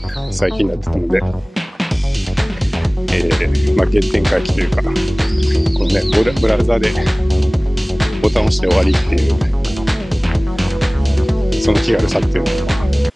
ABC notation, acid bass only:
X:1
M:4/4
L:1/16
Q:1/4=128
K:F#m
V:1 name="Acid bass" clef=bass
F,, C, F,, F,, A, F, F,, E,, F,, F, F,, F,, z4 | F,, C, F,, F,, A, F, F,, E,, F,, F, F,, F,, F,, C, F,, F,, | A, F, F,, E,, F,, F, F,, F,, F,, C, F,, F,, A, F, F,, E,, | F,, F, F,, F,, F,, C, F,, F,, A, F, F,, E,, F,, F, F,, F,, |
F,, C, F,, F,, A, F, F,, E,, F,, F, F,, F,, F,, C, F,, F,, | F,, C, F,, F,, A, F, F,, E,, F,, F, F,, F,, F,, C, F,, F,, | A, F, F,, E,, F,, F, F,, F,, F,, C, F,, F,, A, F, F,, E,, |]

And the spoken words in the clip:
最近なってたので、えー、まあ原点回帰というか、このね、ブラブラウザーでボタンを押して終わりっていう、その気軽さっていうのもまあ